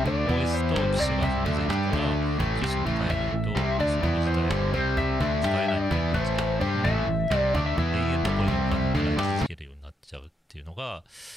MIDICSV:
0, 0, Header, 1, 5, 480
1, 0, Start_track
1, 0, Key_signature, 0, "minor"
1, 0, Tempo, 468019
1, 1254, Time_signature, 4, 2, 24, 8
1, 9710, End_track
2, 0, Start_track
2, 0, Title_t, "Lead electric guitar"
2, 0, Program_c, 0, 29
2, 76, Note_on_c, 0, 74, 89
2, 559, Note_off_c, 0, 74, 0
2, 559, Note_on_c, 0, 72, 77
2, 1022, Note_on_c, 0, 74, 84
2, 1041, Note_off_c, 0, 72, 0
2, 1265, Note_off_c, 0, 74, 0
2, 1270, Note_on_c, 0, 76, 80
2, 1710, Note_off_c, 0, 76, 0
2, 3184, Note_on_c, 0, 76, 90
2, 3859, Note_off_c, 0, 76, 0
2, 3902, Note_on_c, 0, 74, 93
2, 4379, Note_on_c, 0, 72, 81
2, 4394, Note_off_c, 0, 74, 0
2, 4849, Note_off_c, 0, 72, 0
2, 4861, Note_on_c, 0, 72, 74
2, 5105, Note_off_c, 0, 72, 0
2, 5106, Note_on_c, 0, 76, 99
2, 5825, Note_off_c, 0, 76, 0
2, 5829, Note_on_c, 0, 74, 84
2, 6301, Note_on_c, 0, 72, 76
2, 6316, Note_off_c, 0, 74, 0
2, 6769, Note_off_c, 0, 72, 0
2, 6781, Note_on_c, 0, 72, 79
2, 7017, Note_on_c, 0, 76, 92
2, 7025, Note_off_c, 0, 72, 0
2, 7571, Note_off_c, 0, 76, 0
2, 7571, Note_on_c, 0, 74, 92
2, 7744, Note_off_c, 0, 74, 0
2, 7748, Note_on_c, 0, 74, 79
2, 7852, Note_off_c, 0, 74, 0
2, 7856, Note_on_c, 0, 76, 99
2, 7978, Note_off_c, 0, 76, 0
2, 7989, Note_on_c, 0, 76, 82
2, 9710, Note_off_c, 0, 76, 0
2, 9710, End_track
3, 0, Start_track
3, 0, Title_t, "Overdriven electric guitar"
3, 0, Program_c, 1, 29
3, 49, Note_on_c, 1, 50, 81
3, 54, Note_on_c, 1, 57, 100
3, 59, Note_on_c, 1, 62, 95
3, 278, Note_off_c, 1, 50, 0
3, 282, Note_on_c, 1, 52, 78
3, 284, Note_off_c, 1, 57, 0
3, 288, Note_on_c, 1, 59, 92
3, 289, Note_off_c, 1, 62, 0
3, 295, Note_on_c, 1, 64, 92
3, 761, Note_off_c, 1, 52, 0
3, 763, Note_on_c, 1, 43, 91
3, 764, Note_off_c, 1, 59, 0
3, 768, Note_off_c, 1, 64, 0
3, 769, Note_on_c, 1, 50, 72
3, 773, Note_on_c, 1, 55, 86
3, 995, Note_off_c, 1, 50, 0
3, 998, Note_off_c, 1, 55, 0
3, 999, Note_on_c, 1, 48, 77
3, 1002, Note_off_c, 1, 43, 0
3, 1010, Note_on_c, 1, 55, 78
3, 1016, Note_on_c, 1, 60, 91
3, 1480, Note_off_c, 1, 48, 0
3, 1484, Note_off_c, 1, 55, 0
3, 1484, Note_on_c, 1, 50, 92
3, 1487, Note_off_c, 1, 60, 0
3, 1488, Note_on_c, 1, 57, 92
3, 1491, Note_on_c, 1, 62, 104
3, 1718, Note_off_c, 1, 62, 0
3, 1723, Note_off_c, 1, 50, 0
3, 1725, Note_off_c, 1, 57, 0
3, 1730, Note_on_c, 1, 55, 73
3, 1731, Note_on_c, 1, 62, 82
3, 1736, Note_on_c, 1, 67, 82
3, 1955, Note_off_c, 1, 62, 0
3, 1957, Note_on_c, 1, 50, 79
3, 1958, Note_off_c, 1, 55, 0
3, 1962, Note_on_c, 1, 57, 94
3, 1968, Note_on_c, 1, 62, 88
3, 1969, Note_off_c, 1, 67, 0
3, 2440, Note_off_c, 1, 50, 0
3, 2442, Note_off_c, 1, 57, 0
3, 2445, Note_off_c, 1, 62, 0
3, 2448, Note_on_c, 1, 45, 79
3, 2449, Note_on_c, 1, 52, 85
3, 2456, Note_on_c, 1, 57, 80
3, 2685, Note_off_c, 1, 45, 0
3, 2686, Note_off_c, 1, 52, 0
3, 2689, Note_off_c, 1, 57, 0
3, 2690, Note_on_c, 1, 48, 81
3, 2693, Note_on_c, 1, 55, 74
3, 2699, Note_on_c, 1, 60, 90
3, 2919, Note_off_c, 1, 48, 0
3, 2922, Note_off_c, 1, 55, 0
3, 2923, Note_on_c, 1, 45, 80
3, 2926, Note_on_c, 1, 52, 75
3, 2929, Note_off_c, 1, 60, 0
3, 2933, Note_on_c, 1, 57, 76
3, 3151, Note_off_c, 1, 45, 0
3, 3157, Note_off_c, 1, 52, 0
3, 3159, Note_off_c, 1, 57, 0
3, 3163, Note_on_c, 1, 45, 81
3, 3170, Note_on_c, 1, 52, 85
3, 3171, Note_on_c, 1, 57, 97
3, 3394, Note_off_c, 1, 45, 0
3, 3397, Note_off_c, 1, 52, 0
3, 3406, Note_on_c, 1, 45, 57
3, 3407, Note_off_c, 1, 57, 0
3, 3409, Note_on_c, 1, 52, 74
3, 3603, Note_off_c, 1, 45, 0
3, 3605, Note_off_c, 1, 52, 0
3, 3640, Note_on_c, 1, 55, 78
3, 3641, Note_on_c, 1, 48, 65
3, 3649, Note_on_c, 1, 60, 87
3, 3880, Note_off_c, 1, 48, 0
3, 3881, Note_off_c, 1, 55, 0
3, 3884, Note_on_c, 1, 50, 75
3, 3885, Note_on_c, 1, 57, 89
3, 3886, Note_off_c, 1, 60, 0
3, 3890, Note_on_c, 1, 62, 86
3, 4122, Note_off_c, 1, 57, 0
3, 4123, Note_off_c, 1, 50, 0
3, 4126, Note_off_c, 1, 62, 0
3, 4126, Note_on_c, 1, 59, 92
3, 4127, Note_on_c, 1, 52, 80
3, 4136, Note_on_c, 1, 64, 83
3, 4604, Note_off_c, 1, 52, 0
3, 4604, Note_off_c, 1, 59, 0
3, 4604, Note_on_c, 1, 43, 86
3, 4609, Note_off_c, 1, 64, 0
3, 4612, Note_on_c, 1, 50, 81
3, 4617, Note_on_c, 1, 55, 87
3, 4843, Note_off_c, 1, 43, 0
3, 4843, Note_off_c, 1, 55, 0
3, 4847, Note_off_c, 1, 50, 0
3, 4852, Note_on_c, 1, 48, 76
3, 4855, Note_on_c, 1, 55, 79
3, 4861, Note_on_c, 1, 60, 84
3, 5326, Note_off_c, 1, 48, 0
3, 5328, Note_off_c, 1, 55, 0
3, 5331, Note_off_c, 1, 60, 0
3, 5334, Note_on_c, 1, 50, 85
3, 5340, Note_on_c, 1, 57, 93
3, 5347, Note_on_c, 1, 62, 103
3, 5566, Note_off_c, 1, 57, 0
3, 5567, Note_off_c, 1, 50, 0
3, 5568, Note_off_c, 1, 62, 0
3, 5570, Note_on_c, 1, 55, 68
3, 5580, Note_on_c, 1, 62, 88
3, 5580, Note_on_c, 1, 67, 85
3, 6045, Note_off_c, 1, 55, 0
3, 6050, Note_off_c, 1, 62, 0
3, 6050, Note_off_c, 1, 67, 0
3, 6051, Note_on_c, 1, 52, 77
3, 6062, Note_on_c, 1, 59, 76
3, 6063, Note_on_c, 1, 64, 95
3, 6286, Note_off_c, 1, 52, 0
3, 6291, Note_off_c, 1, 59, 0
3, 6291, Note_off_c, 1, 64, 0
3, 6293, Note_on_c, 1, 45, 77
3, 6297, Note_on_c, 1, 52, 83
3, 6301, Note_on_c, 1, 57, 94
3, 6766, Note_off_c, 1, 45, 0
3, 6768, Note_off_c, 1, 52, 0
3, 6770, Note_off_c, 1, 57, 0
3, 6772, Note_on_c, 1, 55, 69
3, 6777, Note_on_c, 1, 62, 76
3, 6783, Note_on_c, 1, 67, 82
3, 7006, Note_off_c, 1, 55, 0
3, 7008, Note_off_c, 1, 62, 0
3, 7008, Note_on_c, 1, 45, 80
3, 7011, Note_off_c, 1, 67, 0
3, 7017, Note_on_c, 1, 52, 92
3, 7022, Note_on_c, 1, 57, 85
3, 7238, Note_off_c, 1, 45, 0
3, 7245, Note_off_c, 1, 52, 0
3, 7250, Note_on_c, 1, 45, 74
3, 7251, Note_off_c, 1, 57, 0
3, 7257, Note_on_c, 1, 52, 69
3, 7444, Note_off_c, 1, 45, 0
3, 7447, Note_off_c, 1, 52, 0
3, 7498, Note_on_c, 1, 48, 80
3, 7500, Note_on_c, 1, 55, 80
3, 7508, Note_on_c, 1, 60, 92
3, 7728, Note_off_c, 1, 48, 0
3, 7729, Note_off_c, 1, 55, 0
3, 7733, Note_off_c, 1, 60, 0
3, 7739, Note_on_c, 1, 50, 74
3, 7747, Note_on_c, 1, 57, 89
3, 7754, Note_on_c, 1, 62, 96
3, 7969, Note_off_c, 1, 50, 0
3, 7973, Note_off_c, 1, 57, 0
3, 7977, Note_off_c, 1, 62, 0
3, 7979, Note_on_c, 1, 52, 78
3, 7982, Note_on_c, 1, 59, 87
3, 7987, Note_on_c, 1, 64, 88
3, 8449, Note_off_c, 1, 52, 0
3, 8450, Note_off_c, 1, 59, 0
3, 8452, Note_off_c, 1, 64, 0
3, 8463, Note_on_c, 1, 43, 84
3, 8465, Note_on_c, 1, 50, 86
3, 8472, Note_on_c, 1, 55, 77
3, 8684, Note_off_c, 1, 55, 0
3, 8686, Note_off_c, 1, 50, 0
3, 8690, Note_on_c, 1, 48, 75
3, 8691, Note_off_c, 1, 43, 0
3, 8696, Note_on_c, 1, 55, 83
3, 8697, Note_on_c, 1, 60, 77
3, 9164, Note_off_c, 1, 48, 0
3, 9167, Note_off_c, 1, 55, 0
3, 9167, Note_off_c, 1, 60, 0
3, 9171, Note_on_c, 1, 50, 86
3, 9176, Note_on_c, 1, 57, 93
3, 9179, Note_on_c, 1, 62, 103
3, 9395, Note_off_c, 1, 62, 0
3, 9399, Note_off_c, 1, 57, 0
3, 9403, Note_on_c, 1, 55, 79
3, 9404, Note_off_c, 1, 50, 0
3, 9407, Note_on_c, 1, 62, 75
3, 9417, Note_on_c, 1, 67, 93
3, 9633, Note_off_c, 1, 62, 0
3, 9638, Note_on_c, 1, 50, 79
3, 9642, Note_off_c, 1, 55, 0
3, 9642, Note_on_c, 1, 57, 86
3, 9645, Note_on_c, 1, 62, 94
3, 9647, Note_off_c, 1, 67, 0
3, 9710, Note_off_c, 1, 50, 0
3, 9710, Note_off_c, 1, 57, 0
3, 9710, Note_off_c, 1, 62, 0
3, 9710, End_track
4, 0, Start_track
4, 0, Title_t, "Fingered electric bass"
4, 0, Program_c, 2, 33
4, 59, Note_on_c, 2, 38, 83
4, 279, Note_off_c, 2, 38, 0
4, 301, Note_on_c, 2, 40, 88
4, 744, Note_off_c, 2, 40, 0
4, 770, Note_on_c, 2, 31, 87
4, 995, Note_off_c, 2, 31, 0
4, 1020, Note_on_c, 2, 36, 85
4, 1465, Note_off_c, 2, 36, 0
4, 1499, Note_on_c, 2, 38, 71
4, 1721, Note_off_c, 2, 38, 0
4, 1729, Note_on_c, 2, 43, 77
4, 1955, Note_off_c, 2, 43, 0
4, 1978, Note_on_c, 2, 38, 75
4, 2424, Note_off_c, 2, 38, 0
4, 2461, Note_on_c, 2, 33, 85
4, 2682, Note_off_c, 2, 33, 0
4, 2689, Note_on_c, 2, 36, 94
4, 2916, Note_off_c, 2, 36, 0
4, 2936, Note_on_c, 2, 33, 80
4, 3160, Note_off_c, 2, 33, 0
4, 3179, Note_on_c, 2, 33, 78
4, 3401, Note_off_c, 2, 33, 0
4, 3410, Note_on_c, 2, 33, 55
4, 3636, Note_off_c, 2, 33, 0
4, 3651, Note_on_c, 2, 36, 80
4, 3877, Note_off_c, 2, 36, 0
4, 3901, Note_on_c, 2, 38, 81
4, 4122, Note_off_c, 2, 38, 0
4, 4133, Note_on_c, 2, 40, 78
4, 4581, Note_off_c, 2, 40, 0
4, 4617, Note_on_c, 2, 31, 99
4, 4840, Note_off_c, 2, 31, 0
4, 4859, Note_on_c, 2, 36, 86
4, 5304, Note_off_c, 2, 36, 0
4, 5338, Note_on_c, 2, 38, 75
4, 5560, Note_off_c, 2, 38, 0
4, 5574, Note_on_c, 2, 43, 85
4, 6021, Note_off_c, 2, 43, 0
4, 6062, Note_on_c, 2, 40, 85
4, 6282, Note_off_c, 2, 40, 0
4, 6299, Note_on_c, 2, 33, 78
4, 6743, Note_off_c, 2, 33, 0
4, 6782, Note_on_c, 2, 43, 86
4, 7002, Note_off_c, 2, 43, 0
4, 7023, Note_on_c, 2, 33, 86
4, 7242, Note_off_c, 2, 33, 0
4, 7256, Note_on_c, 2, 33, 61
4, 7478, Note_off_c, 2, 33, 0
4, 7493, Note_on_c, 2, 36, 67
4, 7716, Note_off_c, 2, 36, 0
4, 7735, Note_on_c, 2, 38, 77
4, 7958, Note_off_c, 2, 38, 0
4, 7976, Note_on_c, 2, 40, 86
4, 8421, Note_off_c, 2, 40, 0
4, 8443, Note_on_c, 2, 31, 93
4, 8671, Note_off_c, 2, 31, 0
4, 8697, Note_on_c, 2, 36, 84
4, 9141, Note_off_c, 2, 36, 0
4, 9176, Note_on_c, 2, 38, 75
4, 9397, Note_off_c, 2, 38, 0
4, 9407, Note_on_c, 2, 43, 73
4, 9632, Note_off_c, 2, 43, 0
4, 9657, Note_on_c, 2, 38, 78
4, 9710, Note_off_c, 2, 38, 0
4, 9710, End_track
5, 0, Start_track
5, 0, Title_t, "Cajon"
5, 58, Note_on_c, 9, 36, 92
5, 161, Note_off_c, 9, 36, 0
5, 300, Note_on_c, 9, 36, 76
5, 403, Note_off_c, 9, 36, 0
5, 781, Note_on_c, 9, 38, 102
5, 884, Note_off_c, 9, 38, 0
5, 1018, Note_on_c, 9, 36, 76
5, 1120, Note_off_c, 9, 36, 0
5, 1257, Note_on_c, 9, 36, 104
5, 1360, Note_off_c, 9, 36, 0
5, 1498, Note_on_c, 9, 36, 96
5, 1600, Note_off_c, 9, 36, 0
5, 1744, Note_on_c, 9, 38, 94
5, 1846, Note_off_c, 9, 38, 0
5, 1981, Note_on_c, 9, 36, 91
5, 2083, Note_off_c, 9, 36, 0
5, 2461, Note_on_c, 9, 36, 102
5, 2564, Note_off_c, 9, 36, 0
5, 2706, Note_on_c, 9, 38, 104
5, 2808, Note_off_c, 9, 38, 0
5, 2940, Note_on_c, 9, 36, 81
5, 3042, Note_off_c, 9, 36, 0
5, 3178, Note_on_c, 9, 36, 110
5, 3281, Note_off_c, 9, 36, 0
5, 3661, Note_on_c, 9, 38, 96
5, 3764, Note_off_c, 9, 38, 0
5, 3900, Note_on_c, 9, 36, 89
5, 4002, Note_off_c, 9, 36, 0
5, 4137, Note_on_c, 9, 36, 84
5, 4240, Note_off_c, 9, 36, 0
5, 4621, Note_on_c, 9, 38, 101
5, 4724, Note_off_c, 9, 38, 0
5, 4859, Note_on_c, 9, 36, 78
5, 4962, Note_off_c, 9, 36, 0
5, 5099, Note_on_c, 9, 36, 101
5, 5202, Note_off_c, 9, 36, 0
5, 5339, Note_on_c, 9, 36, 92
5, 5442, Note_off_c, 9, 36, 0
5, 5582, Note_on_c, 9, 38, 100
5, 5684, Note_off_c, 9, 38, 0
5, 6061, Note_on_c, 9, 36, 93
5, 6164, Note_off_c, 9, 36, 0
5, 6301, Note_on_c, 9, 36, 90
5, 6403, Note_off_c, 9, 36, 0
5, 6549, Note_on_c, 9, 38, 108
5, 6651, Note_off_c, 9, 38, 0
5, 6783, Note_on_c, 9, 36, 73
5, 6885, Note_off_c, 9, 36, 0
5, 7022, Note_on_c, 9, 36, 101
5, 7124, Note_off_c, 9, 36, 0
5, 7502, Note_on_c, 9, 38, 96
5, 7605, Note_off_c, 9, 38, 0
5, 7739, Note_on_c, 9, 36, 98
5, 7842, Note_off_c, 9, 36, 0
5, 7978, Note_on_c, 9, 36, 81
5, 8080, Note_off_c, 9, 36, 0
5, 8461, Note_on_c, 9, 38, 108
5, 8564, Note_off_c, 9, 38, 0
5, 8698, Note_on_c, 9, 36, 86
5, 8801, Note_off_c, 9, 36, 0
5, 8939, Note_on_c, 9, 36, 98
5, 9042, Note_off_c, 9, 36, 0
5, 9177, Note_on_c, 9, 36, 92
5, 9279, Note_off_c, 9, 36, 0
5, 9422, Note_on_c, 9, 38, 99
5, 9524, Note_off_c, 9, 38, 0
5, 9656, Note_on_c, 9, 36, 101
5, 9710, Note_off_c, 9, 36, 0
5, 9710, End_track
0, 0, End_of_file